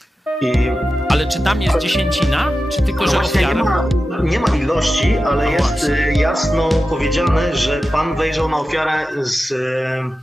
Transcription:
0.26 analog synth lead D#5
0.54 fm bass C2, analog polysynth C4 D#4 G4 C5, analog synth lead F5, kick
0.82 fm bass C2
1.10 fm bass C2, kick, snare
1.38 fm bass C2
1.66 analog synth lead D#5, kick
1.94 fm bass C2, analog synth lead D5
2.22 fm bass C2, kick, snare
2.50 fm bass A#1
2.79 fm bass C2, analog synth lead C5, kick
3.07 fm bass C2
3.34 fm bass C2, analog synth lead C5, kick, snare
3.63 fm bass C2
3.91 kick
4.10 analog synth lead A#4
4.19 fm bass C2
4.47 fm bass C2, kick, snare
4.75 fm bass G1, analog synth lead D#5
5.03 fm bass G#1, analog polysynth C4 D#4 G#4 C5, analog synth lead F5, kick
5.31 fm bass G#1
5.59 fm bass G#1, kick, snare
5.87 fm bass G#1
6.15 analog synth lead D#5, kick
6.43 fm bass G#1
6.71 fm bass G#1, analog synth lead C5, kick, snare
6.99 fm bass G1
7.27 fm bass G#1, analog synth lead D#5, kick
7.55 fm bass G#1
7.83 fm bass G#1, analog synth lead D#5, kick, snare
8.11 fm bass G#1
8.39 analog synth lead C5, kick
8.67 fm bass G#1
8.95 fm bass G#1, kick, snare
9.23 fm bass G1

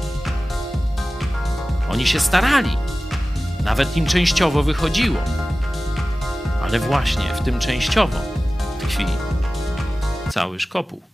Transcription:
Already playing: ambient pad D#4 C5, string machine F5 F6
0.02 open hi-hat, tambourine, high conga
0.15 fm bass F1, closed hi-hat, tambourine
0.22 ambient pad G#4, kick, closed hi-hat, tambourine
0.26 fm electric piano F4 G#4 C5 D#5 G5, clap
0.38 closed hi-hat, tambourine
0.50 fm bass D#1, fm electric piano F4 G#4 C5 D#5 F5, open hi-hat, tambourine
0.63 closed hi-hat, tambourine
0.73 kick, closed hi-hat, tambourine
0.86 closed hi-hat, tambourine
0.97 fm bass C2, fm electric piano F4 G#4 C5 D#5 G5, open hi-hat, tambourine
1.10 closed hi-hat, tambourine
1.21 kick, clap, closed hi-hat, tambourine
1.34 fm electric piano F4 G#4 A#4 C#5 F5, closed hi-hat, tambourine
1.45 fm bass A#1, open hi-hat, tambourine, high conga
1.58 fm electric piano F4 G#4 A#4 C#5 F5, closed hi-hat, tambourine
1.69 fm bass A#1, kick, closed hi-hat, tambourine
1.81 fm electric piano F4 G#4 A#4 C#5 F5, clap, closed hi-hat, tambourine
1.92 open hi-hat, tambourine, high conga
2.05 fm bass A#1, closed hi-hat, tambourine
2.16 fm electric piano F4 G#4 A#4 C#5 F5, kick, clap, closed hi-hat, tambourine
2.28 ambient pad C#5, closed hi-hat, tambourine
2.40 fm bass G#1, fm electric piano F4 G#4 A#4 C#5 F5, open hi-hat, tambourine
2.53 closed hi-hat, tambourine
2.64 fm electric piano F4 G#4 A#4 C#5 F5, kick, closed hi-hat, tambourine
2.77 closed hi-hat, tambourine
2.88 fm bass F1, open hi-hat, tambourine
3.00 closed hi-hat, tambourine
3.12 kick, clap, closed hi-hat, tambourine
3.25 closed hi-hat, tambourine
3.35 fm bass F2, open hi-hat, tambourine, high conga
3.48 closed hi-hat, tambourine
3.59 fm bass G#1, kick, closed hi-hat, tambourine
3.72 fm electric piano F4 G#4 C5 D#5 F5, closed hi-hat, tambourine
3.83 open hi-hat, tambourine, high conga
3.96 fm bass G#1, closed hi-hat, tambourine
4.07 fm electric piano F4 G#4 C5 D#5 G#5, kick, clap, closed hi-hat, tambourine
4.20 closed hi-hat, tambourine
4.29 fm bass F1, fm electric piano F4 G#4 C5 D#5 F5, ambient pad C5, open hi-hat, tambourine
4.44 closed hi-hat, tambourine
4.54 kick, closed hi-hat, tambourine
4.67 closed hi-hat, tambourine
4.78 fm bass D#1, fm electric piano F4 G#4 C5 D#5 G#5, open hi-hat, tambourine
4.91 closed hi-hat, tambourine
5.02 kick, clap, closed hi-hat, tambourine
5.15 fm electric piano F4 G#4 C5 D#5 F5, closed hi-hat, tambourine
5.26 fm bass D#2, open hi-hat, tambourine, high conga
5.39 fm electric piano F4 G#4 C5 D#5 F5, closed hi-hat, tambourine
5.50 fm bass G#1, kick, closed hi-hat, tambourine
5.63 fm electric piano F4 G#4 C5 D#5 F5, clap, closed hi-hat, tambourine
5.74 open hi-hat, tambourine, high conga
5.86 fm bass G#1, closed hi-hat, tambourine
5.97 fm electric piano F4 G#4 C5 D#5 F5, kick, clap, closed hi-hat, tambourine
6.10 closed hi-hat, tambourine
6.21 fm bass F1, fm electric piano F4 G#4 C5 D#5 F5, open hi-hat, tambourine
6.34 closed hi-hat, tambourine
6.45 fm electric piano F4 G#4 C5 D#5 F5, kick, closed hi-hat, tambourine
6.58 closed hi-hat, tambourine
6.69 open hi-hat, tambourine
6.82 fm electric piano F4 G#4 C5 D#5 G#5, closed hi-hat, tambourine, high conga
6.92 fm electric piano G#4 D#5 G#5, kick, clap, closed hi-hat, tambourine
7.05 fm bass D#2, closed hi-hat, tambourine
7.17 fm electric piano F4 G#4 C5 D#5 F5, open hi-hat, tambourine, high conga
7.29 fm electric piano F4 G#4 C5 D#5 F5, closed hi-hat, tambourine
7.40 fm bass F1, string machine D#5 D#6, kick, closed hi-hat, tambourine
7.53 fm electric piano F4 G#4 C5 D#5 F5, closed hi-hat, tambourine
7.64 open hi-hat, tambourine, high conga
7.77 fm bass F1, closed hi-hat, tambourine
7.88 fm electric piano F4 G#4 C5 D#5 G5, kick, clap, closed hi-hat, tambourine
8.01 closed hi-hat, tambourine
8.12 fm bass D#1, fm electric piano F4 G#4 C5 D#5 F5, open hi-hat, tambourine
8.24 closed hi-hat, tambourine
8.36 kick, closed hi-hat, tambourine
8.48 closed hi-hat, tambourine
8.59 fm bass C2, fm electric piano F4 G#4 C5 D#5 G5, open hi-hat, tambourine
8.72 closed hi-hat, tambourine
8.83 kick, clap, closed hi-hat, tambourine
8.96 fm electric piano F4 G#4 A#4 C#5 F5, closed hi-hat, tambourine
9.07 fm bass A#1, open hi-hat, tambourine, high conga
9.20 fm electric piano F4 G#4 A#4 C#5 F5, closed hi-hat, tambourine
9.31 fm bass A#1, kick, closed hi-hat, tambourine
9.43 fm electric piano F4 G#4 A#4 C#5 F5, clap, closed hi-hat, tambourine
9.54 ambient pad C#5, open hi-hat, tambourine, high conga
9.67 fm bass A#1, closed hi-hat, tambourine
9.78 fm electric piano F4 G#4 A#4 C#5 F5, kick, clap, closed hi-hat, tambourine
9.91 closed hi-hat, tambourine
10.01 fm bass G#1, fm electric piano F4 G#4 A#4 C#5 F5, open hi-hat, tambourine
10.15 closed hi-hat, tambourine
10.26 fm electric piano F4 G#4 A#4 C#5 F5, kick, closed hi-hat, tambourine

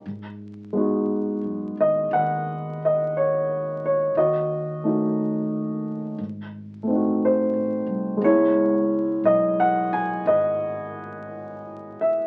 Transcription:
0.06 upright bass G#2
0.73 grand piano G#3 B3 D#4
0.78 grand piano F#4
1.43 upright bass F#2
1.77 upright bass D#2, grand piano D#5
2.11 upright bass D#2, grand piano F#5
2.15 grand piano B4
2.85 grand piano D#5
3.17 grand piano C#5
3.86 grand piano C#5
4.15 upright bass D#2, grand piano F#4 D#5
4.84 grand piano A3 C#4 D#4 F#4
6.18 upright bass G#1
6.83 grand piano A3
6.87 grand piano C4 D#4
6.95 grand piano F#4
7.25 grand piano C5
7.54 upright bass A1
7.87 upright bass C2
8.17 grand piano G#3
8.21 upright bass C#2, grand piano B3 C#4 C#5
8.25 grand piano E4
9.24 upright bass B1, grand piano D#5
9.60 grand piano F#5
9.93 grand piano G#5
10.26 upright bass G#1, grand piano B4 D#5
12.01 grand piano E5, muted upright bass stroke

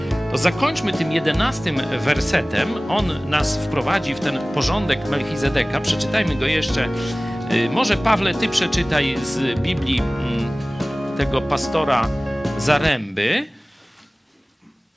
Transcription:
Already playing: grand piano G#3 C#4 F4, analog synth pad C#4
0.11 fingered electric bass A1, grand piano A2 A3 C#4 E4, analog synth pad E3 A3, alto saxophone A4, kick, closed hi-hat
0.52 alto saxophone F#4, closed hi-hat
0.74 snare
0.93 grand piano A3 C#4 E4, snare, closed hi-hat
1.34 fingered electric bass A1, kick, closed hi-hat
1.76 grand piano A3 C#4 D#4, alto saxophone G#4, closed hi-hat
2.16 fingered electric bass E2, alto saxophone A4, kick, closed hi-hat
2.58 grand piano A3 C#4 F#4, snare, closed hi-hat
2.99 fingered electric bass F#1, kick, closed hi-hat
3.40 fingered electric bass G#1, grand piano G#2 G#3 C4 D#4, analog synth pad D#3 G#3 C4, kick, closed hi-hat
3.81 alto saxophone F4, closed hi-hat
4.02 snare
4.22 grand piano G#3 C4 D#4, alto saxophone F4, snare, closed hi-hat
4.63 fingered electric bass G#1, kick, closed hi-hat
5.04 grand piano G#3 C4 D#4, alto saxophone G#4, closed hi-hat
5.45 fingered electric bass A#1, kick, closed hi-hat
5.87 fingered electric bass G#1, grand piano G#3 C4 D#4, alto saxophone C5, snare, closed hi-hat
6.27 fingered electric bass G#1, kick, closed hi-hat
6.68 fingered electric bass A#1, grand piano A#2 G#3 C#4 F#4, analog synth pad F#3 A#3 C#4, alto saxophone A#4, kick, closed hi-hat
6.76 grand piano A#3
7.09 alto saxophone F#4, closed hi-hat
7.50 grand piano A#3 C#4 D#4, snare, closed hi-hat
7.92 fingered electric bass A#1, kick, closed hi-hat
8.33 grand piano A#3 C#4 F#4, alto saxophone G#4, closed hi-hat
8.74 fingered electric bass C#2, alto saxophone A#4, kick, closed hi-hat
9.15 grand piano A#3 C#4 F#4, snare
9.36 high tom
9.56 fingered electric bass C2, mid tom
9.77 floor tom
9.98 fingered electric bass C#2, grand piano C#3 G#3 C#4 F4, analog synth pad C#3 F4 G#4, alto saxophone A#4, kick, closed hi-hat
10.39 alto saxophone G#4, closed hi-hat
10.59 snare
10.79 grand piano G#3 C#4 F4, alto saxophone D#5, snare, closed hi-hat
11.21 fingered electric bass C#2, alto saxophone C#5, kick, closed hi-hat
11.63 grand piano G#3 C#4 G#4, alto saxophone C#5, closed hi-hat
12.03 fingered electric bass C#2, kick, closed hi-hat
12.26 alto saxophone C#5
12.44 fingered electric bass A#1, grand piano G#3 C#4 F4, snare, closed hi-hat
12.84 fingered electric bass F#1, kick, closed hi-hat

